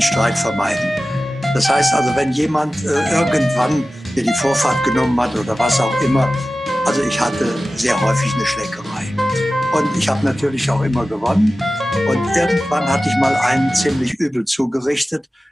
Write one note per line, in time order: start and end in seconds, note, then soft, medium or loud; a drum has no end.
0.00 0.11 G1 medium
0.00 0.12 F5 medium
0.12 0.43 F1 medium
0.12 0.32 F5 medium
0.12 kick soft
0.12 hi-hat pedal medium
0.12 ride medium
0.34 0.68 F5 medium
0.44 0.76 G1 medium
0.44 kick soft
0.44 ride medium
0.65 1.00 D#5 medium
0.65 snare soft
0.77 1.09 A#1 medium
0.77 kick soft
0.77 hi-hat pedal medium
0.77 ride medium
0.97 1.31 C#5 medium
0.97 kick medium
0.97 ride medium
1.10 1.42 C2 medium
1.42 1.62 C#2 medium
1.42 1.53 F5 medium
1.42 kick soft
1.42 hi-hat pedal medium
1.42 ride medium
1.63 2.26 G5 medium
1.63 muted upright bass stroke soft
1.63 ride soft
1.75 2.07 C2 medium
1.75 kick soft
1.75 ride medium
2.07 2.40 E2 medium
2.07 kick soft
2.07 hi-hat pedal medium
2.07 ride medium
2.28 ride soft
2.40 2.72 F2 medium
2.40 kick soft
2.40 ride medium
2.73 3.05 G2 medium
2.73 kick soft
2.73 hi-hat pedal soft
2.73 ride medium
2.93 3.04 G#5 medium
2.93 ride soft
3.05 3.18 G#2 medium
3.05 3.08 E5 medium
3.05 3.29 F5 medium
3.05 kick soft
3.05 ride medium
3.18 3.29 F2 soft
3.27 3.39 D#2 medium
3.27 3.65 D#5 medium
3.27 kick medium
3.27 ride medium
3.39 3.58 C3 medium
3.39 hi-hat pedal medium
3.60 3.74 C#5 medium
3.60 muted upright bass stroke soft
3.60 snare soft
3.60 ride soft
3.71 4.04 A#2 medium
3.71 kick soft
3.71 ride medium
4.05 4.37 F2 medium
4.05 kick soft
4.05 hi-hat pedal soft
4.05 ride medium
4.27 4.42 F5 medium
4.38 4.70 D2 medium
4.38 4.63 D5 medium
4.38 kick soft
4.38 ride medium
4.62 4.93 C5 medium
4.71 5.02 C2 medium
4.71 kick soft
4.71 hi-hat pedal medium
4.71 ride medium
4.92 5.04 A#4 medium
4.92 ride soft
5.03 5.35 D#2 medium
5.03 kick soft
5.03 ride medium
5.24 snare soft
5.36 5.46 A#1 medium
5.36 kick soft
5.36 hi-hat pedal medium
5.36 ride medium
5.46 5.57 G1 medium
5.57 5.68 D#1 medium
5.57 5.74 F5 medium
5.57 ride soft
5.69 6.00 C2 medium
5.69 5.91 C#5 medium
5.69 kick soft
5.69 ride medium
5.89 6.02 C5 medium
5.89 snare soft
6.01 6.33 C#2 medium
6.01 6.22 C#5 medium
6.01 kick soft
6.01 hi-hat pedal medium
6.01 ride medium
6.21 6.37 C5 medium
6.21 ride soft
6.34 6.65 D#2 medium
6.34 6.70 C#5 medium
6.34 kick soft
6.34 ride medium
6.66 6.86 F2 medium
6.66 6.91 C5 medium
6.66 kick soft
6.66 snare soft
6.66 hi-hat pedal medium
6.66 ride medium
6.86 7.54 D5 medium
6.86 muted upright bass stroke soft
6.86 snare medium
6.86 ride medium
6.99 7.31 D2 medium
7.11 snare medium
7.21 snare medium
7.32 7.64 F2 medium
7.32 snare medium
7.32 hi-hat pedal medium
7.44 snare medium
7.55 snare medium
7.65 7.97 D#2 medium
7.65 kick medium
7.65 crash medium
7.89 8.04 C#5 medium
7.97 8.30 C#2 medium
7.97 kick soft
7.97 hi-hat pedal medium
7.97 ride medium
8.02 8.21 C5 medium
8.19 8.62 C#5 medium
8.19 ride soft
8.31 8.63 C2 medium
8.31 kick soft
8.31 ride medium
8.63 8.96 A#1 medium
8.63 kick soft
8.63 hi-hat pedal medium
8.63 ride medium
8.84 snare soft
8.84 ride soft
8.96 9.28 G#1 medium
8.96 kick soft
8.96 ride medium
9.17 9.34 C5 medium
9.17 snare soft
9.29 9.61 C2 medium
9.29 9.50 A#4 medium
9.29 kick soft
9.29 hi-hat pedal medium
9.29 ride medium
9.51 9.92 C5 medium
9.62 9.94 A#1 medium
9.62 kick soft
9.62 ride medium
9.72 snare soft
9.84 snare soft
9.94 10.27 G#1 medium
9.94 kick soft
9.94 hi-hat pedal soft
9.94 ride medium
10.15 snare soft
10.15 ride soft
10.27 10.38 D#2 medium
10.27 kick soft
10.27 ride medium
10.38 10.47 C#2 soft
10.48 10.59 A#1 medium
10.60 10.92 C#2 medium
10.60 kick soft
10.60 hi-hat pedal medium
10.60 ride medium
10.93 11.25 F2 medium
10.93 kick soft
10.93 ride medium
11.26 11.58 G2 medium
11.26 kick soft
11.26 hi-hat pedal soft
11.26 ride medium
11.47 ride soft
11.59 11.91 A#2 medium
11.59 11.79 F5 medium
11.59 kick soft
11.59 ride soft
11.80 11.97 C#5 medium
11.80 ride soft
11.92 12.24 G#2 medium
11.92 12.17 A#4 medium
11.92 kick soft
11.92 hi-hat pedal medium
11.92 ride medium
12.13 12.29 F4 medium
12.13 ride soft
12.24 12.56 D#2 medium
12.24 12.47 G4 medium
12.24 kick soft
12.24 ride medium
12.48 12.62 A#4 medium
12.57 12.89 F2 medium
12.57 12.80 C#5 medium
12.57 kick soft
12.57 hi-hat pedal medium
12.57 ride medium
12.81 12.95 F5 medium
12.90 13.22 G#2 medium
12.90 13.90 F#5 medium
12.90 kick soft
12.90 ride medium
13.23 13.55 A#2 medium
13.23 kick soft
13.23 hi-hat pedal medium
13.23 ride medium
13.44 ride soft
13.56 13.88 F#2 medium
13.56 kick soft
13.56 ride medium
13.67 snare soft
13.78 snare soft
13.89 14.12 F2 medium
13.89 kick soft
13.89 snare soft
13.89 hi-hat pedal medium
13.89 ride medium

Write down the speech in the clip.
Streit vermeiden. Das heißt also, wenn jemand äh, irgendwann mir die Vorfahrt genommen hat oder was auch immer, also ich hatte sehr häufig eine Schlägerei. Und ich habe natürlich auch immer gewonnen. Und irgendwann hatte ich mal einen ziemlich übel zugerichtet